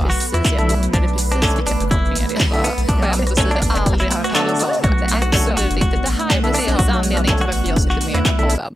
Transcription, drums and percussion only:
0.10 clap, shaker
0.20 open hi-hat, shaker
0.34 cross-stick, closed hi-hat, shaker
0.45 kick, clap, closed hi-hat, shaker
0.58 closed hi-hat, shaker
0.69 open hi-hat, shaker
0.83 closed hi-hat, shaker
0.93 kick, closed hi-hat, shaker
1.08 shaker
1.18 open hi-hat, shaker
1.32 cross-stick, closed hi-hat, shaker
1.42 kick, clap, closed hi-hat, shaker
1.56 closed hi-hat, shaker
1.67 open hi-hat, shaker
1.80 closed hi-hat, shaker
1.91 kick, closed hi-hat, shaker
2.05 shaker
2.15 open hi-hat, shaker
2.29 closed hi-hat, shaker
2.40 kick, clap, closed hi-hat, shaker
2.54 closed hi-hat, shaker
2.64 open hi-hat, shaker
2.78 closed hi-hat, shaker
2.89 kick, closed hi-hat, shaker
3.02 closed hi-hat, shaker
3.13 open hi-hat, shaker
3.27 cross-stick, closed hi-hat, shaker
3.37 kick, clap, closed hi-hat, shaker
3.51 closed hi-hat, shaker
3.62 kick, open hi-hat, shaker
3.75 closed hi-hat, shaker
3.86 kick, closed hi-hat, shaker
4.00 clap, closed hi-hat, shaker
4.11 open hi-hat, shaker
4.24 cross-stick, closed hi-hat, shaker
4.35 clap, closed hi-hat, shaker
4.49 closed hi-hat, shaker
4.59 open hi-hat, shaker
4.73 open hi-hat, shaker
4.84 kick, closed hi-hat, shaker
4.98 shaker
5.08 open hi-hat, shaker
5.22 cross-stick, closed hi-hat, shaker
5.32 kick, clap, closed hi-hat, shaker
5.46 closed hi-hat, shaker
5.57 open hi-hat, shaker
5.71 closed hi-hat, shaker
5.81 kick, closed hi-hat, shaker
5.96 shaker
6.06 open hi-hat, shaker
6.19 closed hi-hat, shaker
6.30 kick, clap, closed hi-hat, shaker
6.44 closed hi-hat, shaker
6.54 open hi-hat, shaker
6.68 closed hi-hat, shaker
6.79 kick, closed hi-hat, shaker
6.93 shaker
7.03 open hi-hat, shaker
7.17 cross-stick, closed hi-hat, shaker
7.28 kick, clap, closed hi-hat, shaker
7.41 closed hi-hat, shaker
7.52 open hi-hat, shaker
7.66 closed hi-hat, shaker
7.76 kick, closed hi-hat, shaker
7.91 clap, shaker
8.01 open hi-hat, shaker
8.15 cross-stick, closed hi-hat, shaker
8.25 kick, clap, closed hi-hat, shaker
8.39 closed hi-hat, shaker
8.50 open hi-hat, shaker

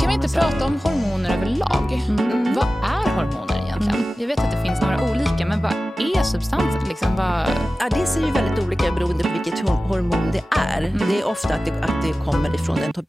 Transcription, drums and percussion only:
0.41 floor tom, open hi-hat
0.68 floor tom
0.86 kick, closed hi-hat, crash
1.29 closed hi-hat
1.55 closed hi-hat
1.74 kick, cross-stick, closed hi-hat
2.00 closed hi-hat
2.18 closed hi-hat
2.45 closed hi-hat
2.61 kick, closed hi-hat
2.87 closed hi-hat
3.06 closed hi-hat
3.31 closed hi-hat
3.48 kick, cross-stick, closed hi-hat
3.92 open hi-hat
4.37 kick, closed hi-hat
4.81 closed hi-hat
5.07 closed hi-hat
5.26 kick, cross-stick, closed hi-hat
5.53 closed hi-hat
5.71 closed hi-hat
5.97 closed hi-hat
6.14 kick, closed hi-hat
6.40 closed hi-hat
6.60 closed hi-hat
6.85 closed hi-hat
7.02 kick, cross-stick, closed hi-hat
7.46 open hi-hat
7.91 kick, closed hi-hat
8.35 closed hi-hat
8.61 closed hi-hat
8.79 kick, cross-stick, closed hi-hat
9.06 closed hi-hat
9.23 closed hi-hat
9.50 closed hi-hat
9.67 kick, closed hi-hat
9.93 closed hi-hat
10.12 closed hi-hat
10.38 closed hi-hat
10.55 kick, cross-stick, closed hi-hat
10.99 open hi-hat
11.44 kick, closed hi-hat, high tom
11.88 closed hi-hat, high tom
12.13 closed hi-hat
12.32 kick, closed hi-hat, mid tom
12.59 closed hi-hat
12.76 closed hi-hat, mid tom

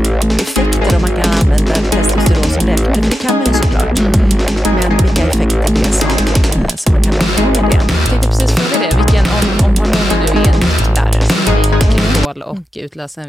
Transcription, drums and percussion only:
0.05 closed hi-hat
0.22 closed hi-hat
0.30 snare
0.39 snare, closed hi-hat, open hi-hat
0.47 snare
0.56 closed hi-hat
0.73 closed hi-hat
0.90 kick, snare, closed hi-hat
0.98 snare
1.07 closed hi-hat
1.24 snare, closed hi-hat
1.32 snare, closed hi-hat
1.37 snare, closed hi-hat
1.41 kick, closed hi-hat
1.58 closed hi-hat
1.67 snare
1.75 snare, closed hi-hat
1.84 snare
1.92 closed hi-hat
2.09 closed hi-hat
2.26 kick, closed hi-hat
2.35 snare
2.43 snare, closed hi-hat
2.60 closed hi-hat
2.77 closed hi-hat
2.94 closed hi-hat
3.03 snare
3.11 snare, closed hi-hat, open hi-hat
3.20 snare
3.29 closed hi-hat
3.46 closed hi-hat
3.63 kick, snare, closed hi-hat
3.71 snare
3.80 closed hi-hat
3.97 snare, closed hi-hat
4.14 kick, closed hi-hat
4.31 closed hi-hat
4.39 snare
4.48 snare, closed hi-hat
4.56 snare
4.65 closed hi-hat
4.82 closed hi-hat
4.99 kick, closed hi-hat
5.07 snare
5.16 snare, closed hi-hat
5.33 closed hi-hat
5.50 closed hi-hat
5.67 closed hi-hat
5.76 snare
5.84 snare, closed hi-hat, open hi-hat
5.93 snare
6.01 snare, closed hi-hat
6.10 snare, closed hi-hat
6.18 snare, closed hi-hat
6.27 snare, closed hi-hat
6.35 kick, snare, closed hi-hat
6.44 snare, closed hi-hat
6.52 closed hi-hat
6.69 closed hi-hat
6.78 closed hi-hat
6.86 kick, closed hi-hat
7.04 closed hi-hat
7.12 snare
7.21 snare, closed hi-hat
7.29 snare
7.38 closed hi-hat
7.55 closed hi-hat
7.72 kick, closed hi-hat
7.80 snare
7.89 snare, closed hi-hat
8.06 closed hi-hat
8.23 closed hi-hat
8.40 closed hi-hat
8.48 snare
8.57 snare, closed hi-hat, open hi-hat
8.65 snare
8.74 closed hi-hat
8.91 closed hi-hat
9.08 kick, snare, closed hi-hat
9.17 snare
9.25 snare, closed hi-hat
9.42 snare, closed hi-hat
9.59 kick, closed hi-hat
9.76 closed hi-hat
9.85 snare
9.93 snare, closed hi-hat
10.02 snare
10.10 closed hi-hat
10.27 closed hi-hat
10.44 kick, closed hi-hat
10.53 snare
10.62 snare, closed hi-hat
10.79 closed hi-hat
10.96 closed hi-hat
11.13 closed hi-hat
11.21 snare
11.30 snare, closed hi-hat, open hi-hat
11.38 snare
11.47 closed hi-hat
11.64 closed hi-hat
11.81 kick, snare, closed hi-hat
11.89 snare
11.98 snare, closed hi-hat
12.15 snare, closed hi-hat

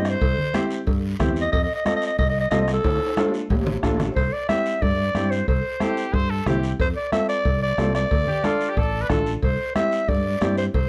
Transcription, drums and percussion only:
0.05 bombo rim, short guiro
0.21 bombo low, cowbell, long guiro
0.38 low conga
0.54 bombo rim, cowbell, high conga, short guiro
0.71 short guiro
0.87 bombo low, cowbell, long guiro
1.20 bombo low, bombo rim, cowbell, high conga, low conga, short guiro
1.36 short guiro
1.53 bombo low, cowbell, long guiro
1.86 bombo rim, cowbell, high conga, short guiro
2.02 short guiro
2.19 bombo low, cowbell, long guiro
2.51 bombo rim, cowbell, high conga, low timbale, short guiro
2.68 bombo rim, short guiro
2.84 bombo low, cowbell, high timbale, long guiro
2.95 high timbale
3.06 high timbale
3.17 bombo rim, cowbell, high conga, high timbale, short guiro
3.28 low timbale
3.34 short guiro
3.50 bombo low, cowbell, high conga, low timbale, long guiro
3.61 low timbale
3.67 low conga
3.72 low timbale
3.83 bombo low, bombo rim, cowbell, low timbale, short guiro
3.94 low timbale
4.00 bombo rim, low conga, short guiro
4.05 low timbale
4.16 bombo low, cowbell, long guiro
4.49 bombo rim, cowbell, high conga, short guiro
4.66 short guiro
4.82 bombo low, cowbell, high conga, long guiro
5.15 bombo rim, cowbell, high conga, short guiro
5.32 short guiro
5.48 bombo low, cowbell, long guiro
5.80 bombo rim, cowbell, high conga, short guiro
5.97 short guiro
6.14 bombo low, cowbell, long guiro
6.46 bombo rim, cowbell, high conga, low conga, low timbale, short guiro
6.63 short guiro
6.79 bombo low, cowbell, long guiro
7.12 bombo rim, cowbell, high conga, short guiro
7.29 short guiro
7.45 bombo low, cowbell, long guiro
7.78 bombo rim, cowbell, high conga, low timbale, short guiro
7.95 bombo rim, short guiro
8.11 bombo low, cowbell, long guiro
8.27 low conga
8.44 bombo rim, cowbell, high conga, short guiro
8.61 short guiro
8.77 bombo low, cowbell, long guiro
9.10 bombo low, bombo rim, cowbell, high conga, low conga, short guiro
9.26 short guiro
9.43 bombo low, cowbell, long guiro
9.75 bombo rim, cowbell, high conga, short guiro
9.92 short guiro
10.08 bombo low, cowbell, high conga, long guiro
10.41 bombo rim, cowbell, high conga, low timbale, short guiro
10.58 short guiro
10.74 bombo low, cowbell, long guiro

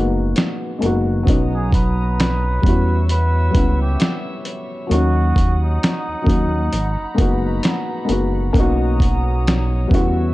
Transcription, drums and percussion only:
0.36 snare, closed hi-hat
0.82 closed hi-hat
1.27 kick, closed hi-hat
1.72 kick, closed hi-hat
2.20 snare, closed hi-hat
2.63 kick, closed hi-hat
3.09 closed hi-hat
3.55 kick, closed hi-hat
4.00 snare, closed hi-hat
4.45 closed hi-hat
4.91 closed hi-hat
5.36 kick, closed hi-hat
5.83 snare, closed hi-hat
6.27 kick, closed hi-hat
6.73 closed hi-hat
7.18 kick, closed hi-hat
7.63 snare, closed hi-hat
8.09 closed hi-hat
8.54 kick, closed hi-hat
9.00 kick, closed hi-hat
9.47 snare, closed hi-hat
9.91 kick, closed hi-hat

